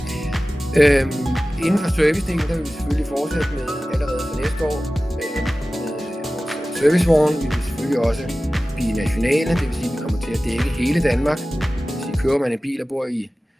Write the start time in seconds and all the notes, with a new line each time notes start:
Already playing: C#2 B2 E3 F#3 G#3 B3 D#4 F#4 B4 D#5 F#5 C#6
0.09 open hi-hat, tambourine, high bongo, shaker
0.23 G#1, closed hi-hat, shaker
0.34 kick, snare, clap, tambourine, shaker
0.49 C#2, closed hi-hat, high bongo
0.59 open hi-hat, tambourine, high conga, shaker
0.74 closed hi-hat, high bongo, low conga, shaker
0.85 B2 E3 F#3 G#3 D#4, kick, tambourine, shaker
1.00 E2, closed hi-hat
1.11 open hi-hat, tambourine, high bongo, shaker
1.25 C#2 B2 E3 F#3 G#3 C#4 G#5, snare, closed hi-hat, high conga, shaker
1.36 G#5, kick, snare, clap, tambourine, high bongo, shaker
1.51 G#1, snare, shaker
1.62 A3 D4 E4 F#4 C#5 E6, open hi-hat, tambourine, low conga, shaker
1.77 cross-stick, closed hi-hat, high bongo, shaker
1.85 C#5, kick, tambourine, high conga
1.89 E5, shaker
2.03 high bongo, shaker
2.13 B1, kick, open hi-hat, tambourine, low conga, shaker
2.28 snare, closed hi-hat, shaker
2.39 kick, snare, clap, tambourine, high bongo, shaker
2.54 closed hi-hat
2.65 snare, open hi-hat, tambourine, high bongo, high conga, shaker
2.80 B1, closed hi-hat, shaker
2.90 B1 A3 D4 E4 F#4 C#5, kick, tambourine, shaker
3.04 closed hi-hat, high bongo
3.16 open hi-hat, tambourine, shaker
3.31 B1 A3 D4 E4 F#4 B4 F#6, closed hi-hat, high bongo, high conga, shaker
3.42 F#6, kick, snare, clap, tambourine, shaker
3.48 A5
3.56 F#1, snare, shaker
3.67 A3 D4 E4 F#4 C#5 E6, open hi-hat, tambourine, high bongo, low conga, shaker
3.82 cross-stick, closed hi-hat, shaker
3.93 B1, kick, tambourine, high bongo, high conga, shaker
4.08 E6, closed hi-hat, low conga, shaker
4.19 E6, open hi-hat, tambourine, shaker
4.33 F#1, closed hi-hat, high bongo, shaker
4.44 A6, kick, snare, clap, tambourine, shaker
4.59 B1, closed hi-hat, high bongo
4.70 F#4, open hi-hat, tambourine, high conga, shaker
4.85 closed hi-hat, low conga, shaker
4.96 A3 D4 E4 F#4 C#5, kick, tambourine, high bongo, shaker
5.10 D2, closed hi-hat, shaker
5.21 B6, open hi-hat, tambourine, high bongo, shaker
5.36 B1 A3 D4 E4 F#4 B4 B6, snare, clap, closed hi-hat, high conga, shaker
5.47 kick, snare, clap, tambourine, shaker
5.61 F#1, snare, closed hi-hat, high bongo, shaker
5.72 A3 D4 E4 F#4 C#5, open hi-hat, tambourine, low conga, shaker
5.87 cross-stick, closed hi-hat, high bongo, shaker
5.99 snare, tambourine, high conga, shaker
6.13 closed hi-hat, shaker
6.24 A3 D4 E4 F#4 D5, snare, open hi-hat, tambourine, high bongo, low conga, shaker
6.38 cross-stick, snare, closed hi-hat, shaker
6.49 snare, clap, tambourine, high bongo, shaker
6.64 snare, closed hi-hat, tambourine
6.75 A3 D4 E4 F#4 B4 A6, snare, open hi-hat, tambourine, high conga, shaker
6.89 snare, closed hi-hat, tambourine, high bongo, shaker
7.01 F#1 E3 A3 B3 C#4 E4 G#4 B4 G#5, kick, crash, tambourine, high bongo, shaker
7.15 closed hi-hat
7.27 open hi-hat, tambourine, shaker
7.40 F#1 E3 A3 B3 C#4 F#4, closed hi-hat, high bongo, high conga, shaker
7.52 kick, snare, clap, tambourine, shaker
7.66 C#2 A3, snare, high bongo, shaker
7.77 E3 A3 B3 C#4 G#4, open hi-hat, tambourine, low conga, shaker
7.92 cross-stick, closed hi-hat, shaker
8.03 F#1, kick, tambourine, high bongo, high conga, shaker
8.17 closed hi-hat, low conga, shaker
8.29 C#4 E4, open hi-hat, tambourine, high bongo, shaker
8.35 G#5
8.44 C#2, closed hi-hat, shaker
8.55 kick, snare, clap, tambourine, shaker
8.69 F#1, closed hi-hat, high bongo
8.80 open hi-hat, tambourine, high conga, shaker
8.95 closed hi-hat, high bongo, low conga, shaker
9.06 E3 A3 B3 C#4 E4 G#4, kick, tambourine, shaker
9.21 A1, closed hi-hat
9.32 open hi-hat, tambourine, high bongo, shaker
9.46 F#1 E3 A3 B3 C#4 F#4 A4, snare, closed hi-hat, high conga, shaker
9.57 kick, snare, clap, tambourine, high bongo, shaker
9.72 C#2, snare, shaker
9.83 E3 A3 B3 C#4 G#4, open hi-hat, tambourine, low conga, shaker
9.97 cross-stick, closed hi-hat, high bongo, shaker
10.08 kick, tambourine, high conga, shaker
10.23 G#4 B4, high bongo, shaker
10.34 C#2, kick, open hi-hat, tambourine, low conga, shaker
10.49 snare, closed hi-hat, shaker
10.60 G#4 B4, kick, snare, clap, tambourine, high bongo, shaker
10.74 closed hi-hat
10.85 snare, open hi-hat, tambourine, high bongo, high conga, shaker
11.00 F#1, closed hi-hat, shaker
11.11 F#1 E3 A3 B3 C#4 F#4 A4, kick, tambourine, shaker
11.25 closed hi-hat, high bongo
11.36 open hi-hat, tambourine, shaker
11.51 F#1 E3 A3 B3 C#4 F#4, closed hi-hat, high bongo, high conga, shaker
11.62 kick, snare, clap, tambourine, shaker
11.77 C#2, snare, shaker
11.88 E3 A3 B3 C#4 G#4, open hi-hat, tambourine, high bongo, low conga, shaker
12.03 cross-stick, closed hi-hat, shaker
12.14 F#1, kick, tambourine, high bongo, high conga, shaker
12.28 closed hi-hat, low conga, shaker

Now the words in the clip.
Øhm, inden for servicedelen, der vil vi selvfølgelig fortsætte med allerede for næste år med, med vores øh, servicevogn. Vi vil selvfølgelig også blive nationale, det vil sige, at vi kommer til at dække hele Danmark. Det vil sige, kører man en bil og bor i,